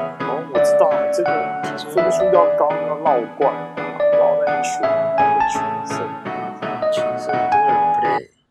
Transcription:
0.20 C#3 E3 B3 C#4 G#4
0.55 D3 F#3 A3 C#4 F#4 D5
0.91 D3 F#3 A3 C#4 F#4
1.26 D3 F#3 A3 C#4 F#4 F#5
1.63 D3 F#3 A3 C#4 F#4
1.98 E3 B3 D4 G#4 E5
2.20 D5
2.34 E3 B3 D4 G#4
2.70 E3 B3 D4 G#4
3.06 E3 B3 D4 G#4
3.41 E3 B3 D4 G#4
3.77 E3 B3 D4 G#4
4.00 D5
4.12 E3 B3 D4 G#4
4.47 E3 B3 D4 G#4 F#5
4.83 A2 C#3 E3 A3 C#4 G#4 E5
5.18 A2 C#3 E3 A3 C#4 G#4 G#5
5.41 A5
5.55 A2 C#3 E3 A3 C#4 G#4
5.90 A2 C#3 E3 A3 C#4 G#4
6.25 B2 F#3 A3 D#4 F#4
6.62 B2 F#3 A3 D#4 F#4
6.82 D#5
6.97 B2 F#3 A3 D#4 F#4
7.29 B2 F#3 A3 F#5
7.33 D#4 F#4
7.52 G#5
7.68 E3 B3 D4 G#4
8.05 E3 B3 D4 G#4

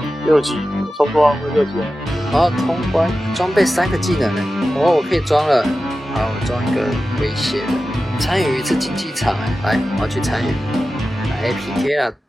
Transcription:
0.02 D2 D3 D5
0.54 G1 G2
1.05 A1 A2 G5
1.30 E1 E2
1.55 G1 G2
1.81 D2 D3
2.06 C#2 C#3 E5, kick, crash, tambourine
2.31 B1 B2 F#5, kick, ride, tambourine
2.56 E5, snare, ride, tambourine
2.82 F#2 F#3 G5, kick, ride
3.09 A2 A3 F#5, kick, ride
3.33 E2 E3, ride
3.59 E5, snare, ride, tambourine
3.84 F#2 F#3 D5, kick, ride, tambourine
4.11 G2 G3, kick, ride, tambourine
4.36 ride, tambourine
4.62 C#2 C#3 C#5, snare, ride, tambourine
4.88 D5, ride
5.01 snare
5.13 E5, kick, ride
5.39 ride, tambourine
5.64 C#2 C#3, snare, ride, tambourine
5.90 ride, tambourine
6.16 G1 G2 F#5, kick, ride, tambourine
6.41 E1 E2 G5, kick, ride, tambourine
6.67 A5, snare, ride, tambourine
6.92 B1 B2 G5, kick, ride
7.17 D2 D3 F#5, kick, ride
7.43 A1 A2 E5, snare, ride, tambourine
7.68 D5, snare, ride, tambourine
7.94 B1 B2 E5, kick, ride, tambourine
8.19 D2 D3 F#5, kick, ride, tambourine
8.44 ride, tambourine
8.70 G1 G2, snare, ride, tambourine
8.95 ride
9.21 A1 A2 G5, kick, ride, tambourine
9.47 E1 E2, kick, ride
9.72 G1 G2, snare, ride, tambourine
9.97 D2 D3, kick, ride, tambourine
10.23 E1 E2, kick, crash
10.36 snare
10.48 D2 D3, kick, ride
10.74 snare, ride, tambourine
10.99 A1 A2, kick, ride
11.24 C2 C3, kick, ride
11.50 G1 G2, ride
11.76 snare, ride, tambourine

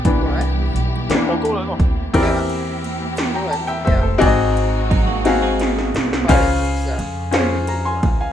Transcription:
Already playing: B3 G4 D5
0.04 C2 E3 G3 B3 D4 E4, kick, closed hi-hat
0.41 closed hi-hat
0.75 B1, closed hi-hat
1.09 E2 E3 A#3 C4 D4, snare, closed hi-hat
1.45 closed hi-hat
1.79 D2, kick, closed hi-hat
2.11 E2 E3 A#3 C4 E4 G4 A#4, kick, crash, ride
2.16 D5
2.23 E5
2.49 ride
2.84 ride
3.17 snare, ride
3.34 G5 A#5
3.51 A5, ride
3.67 E5 G5
3.85 F1 C5 E5, kick, ride
4.01 A4 C5
4.18 G#1 G#2 G#3 C4 D#4 F#4 G#4 D5, kick, ride
4.27 D#5
4.57 ride
4.90 F#3 D#4, kick, ride
5.07 A#3 F#4
5.25 C4 D#4 F#4 G#4 F5, snare, ride
5.42 C4 G#4
5.59 snare, ride
5.79 snare
5.95 C2, snare, ride
6.13 snare
6.28 C#2 C#3 C#4 F4 G#4 C5 F5, kick, crash, ride
6.65 ride
6.99 F2, ride
7.31 C#4 F4 G#4 C5 F5, snare, ride
7.67 A#5, ride
7.85 G#5 C6
8.03 C#2, kick, ride
8.21 F5 G#5

